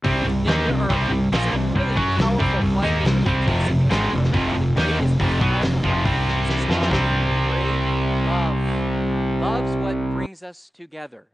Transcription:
<<
  \new Staff \with { instrumentName = "Distorted electric guitar" } { \clef bass \time 4/4 \key c \minor \tempo 4 = 140 <c g c'>8 <c g>8 <ees bes ees'>8 <c g>8 <c g c'>8 <c g>8 <bes, f bes>8 <c g>8 | <c g c'>8 <fis des' fis'>8 <c g>8 <c g c'>8 <c g>8 <ees bes ees'>8 <c g>8 <c g c'>8 | <f, c f>8 <f, c>8 <aes, ees aes>8 <f, c>8 <f, c f>8 <f, c>8 <ees bes ees'>8 <f, c>8 | <f, c f>8 <b, fis b>8 <f, c>8 <f, c f>8 <c g c'>4. <f c' f'>8 |
<c g c'>1~ | <c g c'>1 | }
  \new Staff \with { instrumentName = "Fingered electric bass" } { \clef bass \time 4/4 \key c \minor c,8 c,8 ees,8 c,8 c,8 c,8 bes,,8 c,8 | c,8 fis,8 c,8 c,8 c,8 ees,8 c,8 c,8 | f,,8 f,,8 aes,,8 f,,8 f,,8 f,,8 ees,8 f,,8 | f,,8 b,,8 f,,8 f,,8 c,4. f,8 |
c,1~ | c,1 | }
  \new DrumStaff \with { instrumentName = "Drums" } \drummode { \time 4/4 <hho bd>4 <hho sn>4 <hho bd>4 <hho sn>4 | <hho bd>8 bd8 <hho sn>8 bd8 <hho bd>8 sn8 <hho sn>8 bd8 | <hho bd>4 <hho sn>8. sn16 <hho bd>4 <hho sn>4 | <hho bd>8 bd8 <hho sn>8 bd8 <hho bd>8 sn8 sn8 sn16 sn16 |
<bd sn>4 r4 r4 r4 | r4 r4 r4 r4 | }
>>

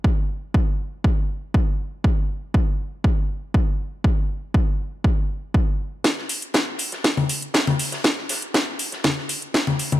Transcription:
\new DrumStaff \with { instrumentName = "Drums" } \drummode { \time 4/4 \tempo 4 = 120 bd4 bd4 bd4 bd4 | bd4 bd4 bd4 bd4 | bd4 bd4 bd4 bd4 | <hh bd sn>16 sn16 <hh hho>16 hh16 <hh bd sn>8 <hh hho>16 <hh sn>16 <hh bd sn>16 <cgl hh>16 <hh hho>16 hh16 <hh bd sn>16 <cgl hh>16 hho16 <hh sn>16 |
<hh bd sn>16 sn16 <hh hho sn>16 hh16 <hh bd sn>8 <hh hho>16 <hh sn>16 <cgl hh bd sn>16 sn16 <hh hho>16 hh16 <hh bd sn>16 <cgl hh>16 <hh hho>16 <cgl hh>16 | }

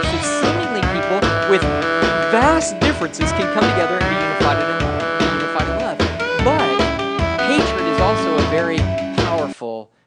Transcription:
<<
  \new Staff \with { instrumentName = "Tenor saxophone" } { \time 4/4 \key e \mixolydian \tempo 4 = 151 e'8 d'8 b4 g4 e4 | d8 e2 r4. | e'8 d'8 b4 g4 e4 | d8 e2 r4 b'8 |
a'8 g'8 e'8 g'8 e'8 b8 a4~ | a2 r2 | }
  \new Staff \with { instrumentName = "Steel-string acoustic guitar" } { \clef bass \time 4/4 \key e \mixolydian <e, b, e gis d' e'>8 <e gis d' e'>8 <e, b, e gis d' e'>8 <e gis d' e'>8 <e gis d' e'>8 <e gis d' e'>8 <e, b, e gis d' e'>8 <e gis d' e'>8 | <e, b, e gis d' e'>8 <e gis d' e'>8 <e, b, e gis d' e'>8 <e gis d' e'>8 <e gis d' e'>8 <e gis d' e'>8 <e, b, e gis d' e'>8 <e gis d' e'>8 | <e, b, e gis d' e'>8 <e gis d' e'>8 <e, b, e gis d' e'>8 <e gis d' e'>8 <e gis d' e'>8 <e gis d' e'>8 <e, b, e gis d' e'>8 <e gis d' e'>8 | <e, b, e gis d' e'>8 <e gis d' e'>8 <e, b, e gis d' e'>8 <e gis d' e'>8 <e gis d' e'>8 <e gis d' e'>8 <e, b, e gis d' e'>8 <e gis d' e'>8 |
<a, e g cis' e'>8 <g cis' e'>8 <a, e g cis' e'>8 <g cis' e'>8 <e g cis' e'>8 <g cis' e'>8 <a, e g cis' e'>8 <g cis' e'>8 | <a, e g cis' e'>8 <g cis' e'>8 <a, e g cis' e'>8 <g cis' e'>8 <e g cis' e'>8 <g cis' e'>8 <a, e g cis' e'>8 <g cis' e'>8 | }
  \new Staff \with { instrumentName = "Upright bass" } { \clef bass \time 4/4 \key e \mixolydian e,,8 r8 gis,,8 r8 b,,8 r8 gis,,8 r8 | e,,8 r8 b,,8 r8 cis,8 r8 e,8 r8 | e,,8 r8 gis,,8 r8 b,,8 r8 gis,,8 r8 | e,,8 r8 b,,8 r8 cis,8 r8 e,8 r8 |
a,,8 r8 cis,8 r8 e,8 r8 cis,8 r8 | a,,8 r8 e,8 r8 fis,8 r8 a,8 r8 | }
  \new DrumStaff \with { instrumentName = "Drums" } \drummode { \time 4/4 <cymc bd>8 cymr8 <cymr sn>8 cymr8 <bd cymr sn>8 cymr8 <bd cymr sn>8 cymr8 | <bd cymr>8 cymr8 <cymr sn>8 cymr8 <bd cymr>8 cymr8 <bd cymr sn>8 cymr8 | <bd cymr>8 cymr8 <cymr sn>8 cymr8 <bd cymr sn>8 cymr8 <bd cymr sn>8 cymr8 | <bd cymr>8 cymr8 <cymr sn>8 cymr8 <bd cymr>8 cymr8 <cymr sn>8 cymr8 |
<bd cymr>8 cymr8 <cymr sn>8 cymr8 <bd cymr sn>8 cymr8 <bd cymr sn>8 cymr8 | <bd cymr>8 cymr8 <cymr sn>8 cymr8 <bd cymr>8 cymr8 <bd cymr sn>8 cymr8 | }
>>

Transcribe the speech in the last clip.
So, seemingly, people with vast differences can come together and be unified in, lo- be unified in love. But hatred is also a very powerful